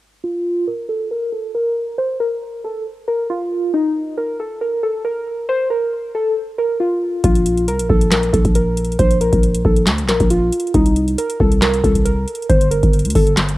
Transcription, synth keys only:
0.24 F4
0.67 A#4
0.89 A4
1.11 A#4
1.32 A4
1.55 A#4
1.98 C5
2.20 A#4
2.64 A4
3.08 A#4
3.30 F4
3.74 D#4
4.17 A#4
4.40 A4
4.61 A#4
4.83 A4
5.05 A#4
5.49 C5
5.70 A#4
6.15 A4
6.58 A#4
6.80 F4
7.24 F4
7.68 A#4
7.89 A4
8.12 A#4
8.33 A4
8.55 A#4
8.99 C5
9.21 A#4
9.65 A4
10.09 A#4
10.31 F4
10.74 D#4
11.18 A#4
11.40 A4
11.62 A#4
11.84 A4
12.05 A#4
12.49 C5
12.71 A#4
13.15 A4

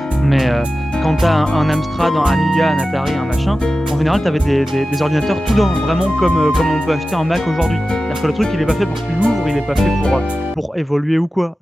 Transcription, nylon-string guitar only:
Already playing: F3 C4 D#4
0.12 C#3
0.92 F3 C4 D#4
1.20 G#2
1.46 F3 C4 D#4
2.00 C4 E4 A#4
2.26 F#3
3.07 C4 E4 A#4
3.34 C#3
3.61 C4 E4 A#4
4.14 C4 D#4 G#4
4.40 F3
5.21 C4 D#4 G#4
5.48 C3
5.75 C4 D#4 G#4
6.55 D#3 C#4 F#4 A#4
7.36 C4 F#4 A#4
7.63 G#3
7.89 C4 F#4 A#4
8.43 D4 F4 A4
8.69 A#3
9.24 D4 F4 A4
9.77 G3 D4 F4 B4
10.04 D4 F4 B4

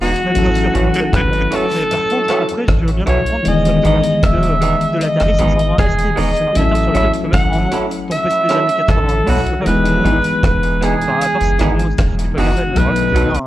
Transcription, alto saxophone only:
0.01 F#4
1.16 B4
1.55 A4
3.09 C#5
3.48 D#5
3.87 D#5
4.25 E5
5.02 D#5
5.79 G#4
6.19 D#5
6.57 E5
6.97 E5
7.34 F#5
8.12 E5
8.90 A4
9.29 F#4
9.61 A#4
9.67 B4
10.45 B4
10.84 G#4
12.39 F#4
12.78 B4

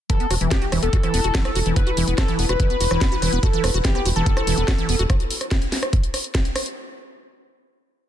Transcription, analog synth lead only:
0.10 A4
0.51 G4
0.83 A4
1.76 B4
2.18 A4
2.49 B4
3.43 A4
3.85 G4
4.16 A4

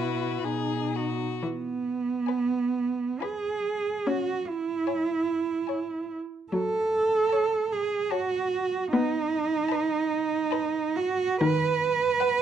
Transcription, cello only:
Already playing: B2
0.45 B2
1.43 B3
3.22 G#4
4.07 F#4
4.48 E4
6.53 A4
7.72 G#4
8.12 F#4
8.93 D#4
10.96 F#4
11.41 B4

